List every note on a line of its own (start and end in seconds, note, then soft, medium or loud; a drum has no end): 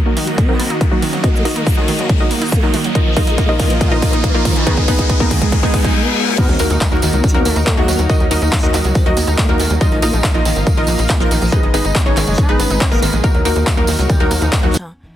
0.00 2.92 D#3 medium
0.00 4.63 A#3 medium
0.00 2.92 F#4 medium
0.00 6.34 D#5 medium
0.00 riser medium
0.06 0.08 F#3 medium
0.06 0.39 A#3 medium
0.06 0.39 D#4 medium
0.06 0.39 F#4 medium
0.06 0.39 A#4 medium
0.17 0.21 D#3 loud
0.17 open hi-hat loud
0.27 0.30 F#3 medium
0.27 closed hi-hat medium
0.38 0.44 D#3 medium
0.38 kick loud
0.38 closed hi-hat medium
0.49 0.53 F#3 medium
0.49 0.82 A#3 medium
0.49 0.82 D#4 medium
0.49 0.82 F#4 medium
0.49 0.82 A#4 medium
0.59 0.62 A#3 medium
0.59 open hi-hat loud
0.70 0.76 D#4 medium
0.70 closed hi-hat medium
0.81 0.87 A#3 medium
0.81 kick loud
0.81 closed hi-hat medium
0.91 1.17 F#3 medium
0.91 0.94 F#3 medium
0.91 1.17 A#3 medium
0.91 1.17 D#4 medium
0.91 1.17 F#4 medium
1.02 1.06 D#3 loud
1.02 open hi-hat medium
1.13 1.16 F#3 medium
1.13 closed hi-hat medium
1.24 1.30 D#3 medium
1.24 1.40 D#4 medium
1.24 1.40 F#4 medium
1.24 1.40 A#4 medium
1.24 1.41 D#5 loud
1.24 kick loud
1.24 closed hi-hat medium
1.34 1.39 F#3 medium
1.45 1.48 A#3 medium
1.45 1.70 D#4 medium
1.45 1.70 F#4 medium
1.45 1.70 A#4 medium
1.45 1.70 D#5 medium
1.45 open hi-hat loud
1.56 1.62 D#4 medium
1.56 closed hi-hat medium
1.67 1.73 A#3 medium
1.67 kick loud
1.67 closed hi-hat medium
1.77 1.80 F#3 medium
1.77 2.11 D#4 medium
1.77 2.11 F#4 medium
1.77 2.11 A#4 medium
1.77 2.11 D#5 medium
1.88 1.92 D#3 loud
1.88 open hi-hat loud
1.99 2.01 F#3 medium
1.99 closed hi-hat medium
2.09 2.16 D#3 medium
2.09 kick loud
2.09 closed hi-hat medium
2.20 2.24 F#3 medium
2.20 2.54 D#4 medium
2.20 2.54 F#4 medium
2.20 2.54 A#4 medium
2.20 2.54 D#5 medium
2.31 2.33 A#3 medium
2.31 open hi-hat loud
2.42 2.48 D#4 medium
2.42 closed hi-hat medium
2.52 2.58 A#3 medium
2.52 kick loud
2.52 closed hi-hat medium
2.63 2.66 F#3 medium
2.63 2.88 A#3 medium
2.63 2.88 D#4 medium
2.63 2.88 F#4 medium
2.63 2.88 A#4 medium
2.74 2.78 D#3 loud
2.74 open hi-hat loud
2.84 2.87 F#3 medium
2.84 closed hi-hat medium
2.95 4.65 A#2 medium
2.95 3.01 D#3 medium
2.95 3.12 D#4 medium
2.95 3.12 F4 medium
2.95 4.65 F4 medium
2.95 3.12 A#4 medium
2.95 3.12 D#5 loud
2.95 kick loud
2.95 closed hi-hat medium
3.06 3.10 F3 medium
3.17 3.19 A#3 medium
3.17 3.42 D#4 medium
3.17 3.42 F4 medium
3.17 3.42 A#4 medium
3.17 3.42 D#5 loud
3.17 kick loud
3.17 open hi-hat loud
3.27 3.33 D#4 medium
3.27 closed hi-hat medium
3.38 3.44 A#3 medium
3.38 kick loud
3.38 closed hi-hat medium
3.49 3.51 F3 medium
3.49 3.82 D#4 medium
3.49 3.82 F4 medium
3.49 3.82 A#4 medium
3.49 3.82 D#5 medium
3.59 3.64 D#3 loud
3.59 kick loud
3.59 open hi-hat loud
3.70 3.73 F3 medium
3.70 closed hi-hat medium
3.81 3.87 D#3 medium
3.81 kick loud
3.81 closed hi-hat medium
3.91 3.96 F3 medium
3.91 4.25 D#4 medium
3.91 4.25 F4 medium
3.91 4.25 A#4 medium
3.91 4.25 D#5 loud
4.02 4.05 A#3 medium
4.02 kick loud
4.02 open hi-hat loud
4.13 4.19 D#4 medium
4.13 closed hi-hat medium
4.24 4.30 A#3 medium
4.24 kick loud
4.24 closed hi-hat medium
4.34 4.37 F3 medium
4.34 4.60 A#3 medium
4.34 4.60 D#4 medium
4.34 4.60 F4 medium
4.34 4.60 A#4 medium
4.45 4.49 D#3 loud
4.45 kick loud
4.45 open hi-hat loud
4.56 4.58 F3 medium
4.56 closed hi-hat medium
4.67 4.73 D#3 medium
4.67 6.37 G#3 medium
4.67 4.83 B3 medium
4.67 4.83 D#4 medium
4.67 4.83 G#4 medium
4.67 6.37 G#4 medium
4.67 4.83 B4 loud
4.67 kick loud
4.67 closed hi-hat medium
4.77 4.81 G#3 medium
4.77 kick loud
4.88 4.91 B3 medium
4.88 5.13 B3 medium
4.88 5.13 D#4 medium
4.88 5.13 G#4 medium
4.88 5.13 B4 medium
4.88 kick loud
4.88 open hi-hat loud
4.99 5.05 D#4 medium
4.99 kick medium
4.99 closed hi-hat medium
5.09 5.16 B3 medium
5.09 kick loud
5.09 closed hi-hat medium
5.20 5.23 G#3 medium
5.20 5.54 A#3 medium
5.20 5.54 B3 medium
5.20 5.54 D#4 medium
5.20 5.54 A#4 medium
5.20 kick loud
5.31 5.35 D#3 loud
5.31 kick loud
5.31 open hi-hat loud
5.42 5.44 G#3 medium
5.42 kick medium
5.42 closed hi-hat medium
5.52 5.58 D#3 medium
5.52 kick loud
5.52 closed hi-hat medium
5.52 reverse cymbal medium
5.63 5.67 G#3 medium
5.63 5.95 G#3 medium
5.63 5.95 B3 medium
5.63 5.95 D#4 medium
5.63 5.95 G#4 medium
5.63 kick medium
5.74 5.76 B3 medium
5.74 kick loud
5.74 open hi-hat loud
5.84 5.91 D#4 medium
5.84 kick loud
5.84 closed hi-hat medium
6.38 6.44 D#3 medium
6.38 6.55 A#3 medium
6.38 6.55 D#4 medium
6.38 9.78 D#4 medium
6.38 6.55 F#4 medium
6.38 9.78 F#4 medium
6.38 6.55 A#4 loud
6.38 9.78 A#4 medium
6.38 kick loud
6.38 closed hi-hat medium
6.38 crash loud
6.38 tambourine soft
6.38 impact medium
6.49 6.57 D#2 medium
6.49 6.53 F#3 medium
6.49 closed hi-hat soft
6.59 6.68 D#2 loud
6.59 6.62 A#3 medium
6.59 6.85 A#3 medium
6.59 6.85 D#4 medium
6.59 6.85 F#4 medium
6.59 6.85 A#4 medium
6.59 6.85 A#4 loud
6.59 open hi-hat loud
6.59 tambourine medium
6.70 6.78 D#2 medium
6.70 6.76 D#4 medium
6.70 closed hi-hat medium
6.70 tambourine soft
6.81 6.87 A#3 medium
6.81 kick loud
6.81 clap loud
6.81 closed hi-hat medium
6.81 tambourine soft
6.92 7.00 D#2 medium
6.92 6.94 F#3 medium
6.92 7.25 A#3 medium
6.92 7.25 D#4 medium
6.92 7.25 F#4 medium
6.92 7.25 A#4 medium
6.92 closed hi-hat soft
7.02 7.11 D#2 loud
7.02 7.07 D#3 loud
7.02 open hi-hat loud
7.02 tambourine loud
7.13 7.21 C#2 medium
7.13 7.16 F#3 medium
7.13 closed hi-hat medium
7.13 tambourine soft
7.24 7.30 D#3 medium
7.24 kick loud
7.24 closed hi-hat medium
7.24 tambourine soft
7.34 7.43 D#2 medium
7.34 7.39 F#3 medium
7.34 7.68 A#3 medium
7.34 7.68 D#4 medium
7.34 7.68 F#4 medium
7.34 7.68 A#4 medium
7.34 closed hi-hat soft
7.45 7.53 D#2 loud
7.45 7.48 A#3 medium
7.45 open hi-hat loud
7.45 tambourine medium
7.56 7.64 D#2 medium
7.56 7.62 D#4 medium
7.56 closed hi-hat medium
7.56 tambourine medium
7.67 7.73 A#3 medium
7.67 kick loud
7.67 clap loud
7.67 closed hi-hat medium
7.77 7.86 D#2 medium
7.77 8.03 F#3 medium
7.77 7.80 F#3 medium
7.77 8.03 A#3 medium
7.77 8.03 D#4 medium
7.77 8.03 F#4 medium
7.77 closed hi-hat soft
7.88 7.96 D#2 loud
7.88 7.92 D#3 loud
7.88 open hi-hat loud
7.88 tambourine medium
7.99 8.07 D#2 medium
7.99 8.01 F#3 medium
7.99 closed hi-hat medium
7.99 tambourine soft
8.10 8.16 D#3 medium
8.10 8.26 D#4 medium
8.10 8.26 F#4 medium
8.10 8.26 A#4 medium
8.10 8.26 D#5 loud
8.10 kick loud
8.10 closed hi-hat medium
8.10 tambourine soft
8.20 8.28 D#2 medium
8.20 8.24 F#3 medium
8.20 closed hi-hat soft
8.31 8.39 D#2 loud
8.31 8.33 A#3 medium
8.31 8.56 D#4 medium
8.31 8.56 F#4 medium
8.31 8.56 A#4 medium
8.31 8.56 D#5 medium
8.31 open hi-hat loud
8.31 tambourine loud
8.42 8.50 D#2 loud
8.42 8.48 D#4 medium
8.42 closed hi-hat medium
8.42 tambourine medium
8.52 8.58 A#3 medium
8.52 kick loud
8.52 clap loud
8.52 closed hi-hat medium
8.52 tambourine soft
8.63 8.71 D#2 medium
8.63 8.66 F#3 medium
8.63 8.97 D#4 medium
8.63 8.97 F#4 medium
8.63 8.97 A#4 medium
8.63 8.97 D#5 medium
8.63 closed hi-hat soft
8.74 8.82 D#2 loud
8.74 8.78 D#3 loud
8.74 clap medium
8.74 open hi-hat loud
8.74 tambourine loud
8.84 8.93 C#2 medium
8.84 8.87 F#3 medium
8.84 closed hi-hat medium
8.84 tambourine medium
8.95 9.01 D#3 medium
8.95 kick loud
8.95 closed hi-hat medium
8.95 tambourine soft
9.06 9.14 D#2 medium
9.06 9.10 F#3 medium
9.06 9.40 D#4 medium
9.06 9.40 F#4 medium
9.06 9.40 A#4 medium
9.06 9.40 D#5 medium
9.06 closed hi-hat soft
9.17 9.25 D#2 loud
9.17 9.19 A#3 medium
9.17 open hi-hat loud
9.17 tambourine medium
9.27 9.36 D#2 medium
9.27 9.33 D#4 medium
9.27 closed hi-hat medium
9.27 tambourine medium
9.38 9.44 A#3 medium
9.38 kick loud
9.38 clap loud
9.38 closed hi-hat medium
9.49 9.57 D#2 medium
9.49 9.51 F#3 medium
9.49 9.74 A#3 medium
9.49 9.74 D#4 medium
9.49 9.74 F#4 medium
9.49 9.74 A#4 medium
9.49 closed hi-hat soft
9.60 9.68 D#2 medium
9.60 9.64 D#3 loud
9.60 open hi-hat loud
9.60 tambourine medium
9.70 9.78 D#2 medium
9.70 9.73 F#3 medium
9.70 closed hi-hat medium
9.70 tambourine medium
9.81 9.87 D#3 medium
9.81 11.51 A#3 medium
9.81 9.98 D#4 medium
9.81 9.98 F4 medium
9.81 9.98 A#4 medium
9.81 11.51 A#4 medium
9.81 9.98 D#5 loud
9.81 13.21 D#5 medium
9.81 11.51 F5 loud
9.81 kick loud
9.81 closed hi-hat medium
9.81 tambourine soft
9.92 10.00 A#1 medium
9.92 9.96 F3 medium
9.92 closed hi-hat soft
10.02 10.11 A#1 loud
10.02 10.05 A#3 medium
10.02 10.28 D#4 medium
10.02 10.28 F4 medium
10.02 10.28 A#4 medium
10.02 10.28 D#5 medium
10.02 open hi-hat loud
10.02 tambourine loud
10.13 10.21 A#1 medium
10.13 10.19 D#4 medium
10.13 closed hi-hat medium
10.13 tambourine medium
10.24 10.30 A#3 medium
10.24 kick loud
10.24 clap loud
10.24 closed hi-hat soft
10.24 tambourine soft
10.34 10.43 A#1 medium
10.34 10.37 F3 medium
10.34 10.68 D#4 medium
10.34 10.68 F4 medium
10.34 10.68 A#4 medium
10.34 10.68 D#5 medium
10.34 closed hi-hat soft
10.45 10.53 A#1 loud
10.45 10.49 D#3 loud
10.45 open hi-hat loud
10.45 tambourine loud
10.56 10.64 G#1 medium
10.56 10.58 F3 medium
10.56 closed hi-hat medium
10.56 tambourine soft
10.67 10.73 D#3 medium
10.67 kick loud
10.67 closed hi-hat medium
10.67 tambourine soft
10.77 10.86 A#1 medium
10.77 10.81 F3 medium
10.77 11.11 D#4 medium
10.77 11.11 F4 medium
10.77 11.11 A#4 medium
10.77 11.11 D#5 medium
10.77 closed hi-hat soft
10.87 10.96 A#1 loud
10.87 10.91 A#3 medium
10.87 open hi-hat loud
10.87 tambourine medium
10.98 11.07 A#1 medium
10.98 11.05 D#4 medium
10.98 closed hi-hat medium
10.98 tambourine medium
11.10 11.16 A#3 medium
11.10 kick loud
11.10 clap loud
11.10 closed hi-hat soft
11.20 11.28 A#1 medium
11.20 11.23 F3 medium
11.20 11.46 A#3 medium
11.20 11.46 D#4 medium
11.20 11.46 F4 medium
11.20 11.45 A#4 medium
11.20 11.46 A#4 medium
11.20 closed hi-hat soft
11.31 11.39 A#1 loud
11.31 11.35 D#3 loud
11.31 open hi-hat loud
11.31 tambourine medium
11.42 11.50 A#1 medium
11.42 11.44 F3 medium
11.42 closed hi-hat soft
11.42 tambourine medium
11.52 11.58 D#3 medium
11.52 13.22 G#3 medium
11.52 11.69 D#4 medium
11.52 11.69 G#4 medium
11.52 13.22 G#4 medium
11.52 13.22 B4 medium
11.52 11.69 B4 medium
11.52 11.69 D#5 loud
11.52 kick loud
11.52 closed hi-hat soft
11.52 tambourine soft
11.63 11.71 G#1 medium
11.63 11.67 G#3 medium
11.63 closed hi-hat soft
11.74 11.82 G#1 loud
11.74 11.76 B3 medium
11.74 11.99 D#4 medium
11.74 11.99 G#4 medium
11.74 11.99 B4 medium
11.74 11.99 D#5 loud
11.74 11.99 D#5 medium
11.74 open hi-hat loud
11.74 tambourine medium
11.84 11.93 G#1 loud
11.84 11.91 D#4 medium
11.84 closed hi-hat medium
11.84 tambourine medium
11.95 12.01 B3 medium
11.95 kick loud
11.95 clap loud
11.95 closed hi-hat soft
12.06 12.14 G#1 medium
12.06 12.08 G#3 medium
12.06 12.39 C#4 medium
12.06 12.40 D#4 medium
12.06 12.39 G#4 medium
12.06 12.39 C#5 medium
12.06 12.40 C#5 medium
12.06 closed hi-hat soft
12.17 12.25 G#1 loud
12.17 12.21 D#3 loud
12.17 clap medium
12.17 open hi-hat loud
12.17 tambourine medium
12.27 12.36 F#1 medium
12.27 12.30 G#3 medium
12.27 closed hi-hat soft
12.27 tambourine soft
12.38 12.44 D#3 medium
12.38 kick loud
12.38 closed hi-hat soft
12.38 tambourine soft
12.49 12.57 G#1 medium
12.49 12.53 G#3 medium
12.49 12.82 B3 medium
12.49 12.82 D#4 medium
12.49 12.82 G#4 medium
12.49 12.82 B4 medium
12.49 12.82 B4 loud
12.49 closed hi-hat soft
12.59 12.68 G#1 loud
12.59 12.62 B3 medium
12.59 open hi-hat loud
12.59 tambourine medium
12.70 12.78 G#1 medium
12.70 12.76 D#4 medium
12.70 closed hi-hat soft
12.70 tambourine medium
12.81 12.87 B3 medium
12.81 kick loud
12.81 clap loud
12.81 closed hi-hat soft
12.81 tambourine soft
12.92 13.00 G#1 medium
12.92 12.94 G#3 medium
12.92 13.17 A#3 medium
12.92 13.17 B3 medium
12.92 13.17 D#4 medium
12.92 13.17 A#4 loud
12.92 13.17 A#4 medium
12.92 closed hi-hat soft
13.02 13.11 G#1 loud
13.02 13.06 D#3 loud
13.02 open hi-hat loud
13.02 tambourine medium
13.12 13.21 A#1 medium
13.12 13.16 G#3 medium
13.12 closed hi-hat medium
13.12 tambourine medium
13.24 13.30 D#3 medium
13.24 13.41 A#3 medium
13.24 13.40 D#4 medium
13.24 14.78 D#4 medium
13.24 13.40 F#4 medium
13.24 14.78 F#4 medium
13.24 14.78 A#4 medium
13.24 13.41 A#4 loud
13.24 kick loud
13.24 closed hi-hat soft
13.24 tambourine soft
13.34 13.43 D#2 medium
13.34 13.39 F#3 medium
13.34 closed hi-hat soft
13.45 13.53 D#2 loud
13.45 13.48 A#3 medium
13.45 13.70 A#3 medium
13.45 13.70 D#4 medium
13.45 13.70 F#4 medium
13.45 13.70 A#4 medium
13.45 open hi-hat loud
13.45 tambourine medium
13.56 13.64 D#2 loud
13.56 13.62 D#4 medium
13.56 closed hi-hat medium
13.56 tambourine medium
13.67 13.73 A#3 medium
13.67 kick loud
13.67 clap loud
13.67 closed hi-hat medium
13.67 tambourine soft
13.77 13.86 D#2 medium
13.77 13.80 F#3 medium
13.77 14.11 A#3 medium
13.77 14.11 D#4 medium
13.77 14.11 F#4 medium
13.77 14.11 A#4 medium
13.77 closed hi-hat soft
13.87 13.96 D#2 loud
13.87 13.92 D#3 loud
13.87 open hi-hat loud
13.87 tambourine loud
13.99 14.07 C#2 medium
13.99 14.01 F#3 medium
13.99 closed hi-hat soft
13.99 tambourine soft
14.09 14.16 D#3 medium
14.09 kick loud
14.09 closed hi-hat medium
14.09 tambourine soft
14.20 14.28 D#2 medium
14.20 14.24 F#3 medium
14.20 14.54 A#3 medium
14.20 14.54 D#4 medium
14.20 14.54 F#4 medium
14.20 14.54 A#4 loud
14.20 closed hi-hat soft
14.31 14.39 D#2 loud
14.31 14.33 A#3 medium
14.31 open hi-hat loud
14.31 tambourine medium
14.42 14.50 D#2 medium
14.42 14.48 D#4 medium
14.42 closed hi-hat soft
14.42 tambourine medium
14.52 14.58 A#3 medium
14.52 kick loud
14.52 clap loud
14.52 closed hi-hat medium
14.52 tambourine soft
14.63 14.71 D#2 medium
14.63 14.78 F#3 medium
14.63 14.66 F#3 medium
14.63 14.78 A#3 medium
14.63 14.78 D#4 medium
14.63 14.78 F#4 loud
14.63 14.78 F#4 medium
14.63 closed hi-hat soft
14.74 14.78 D#2 medium
14.74 14.78 D#3 loud
14.74 open hi-hat loud
14.74 tambourine loud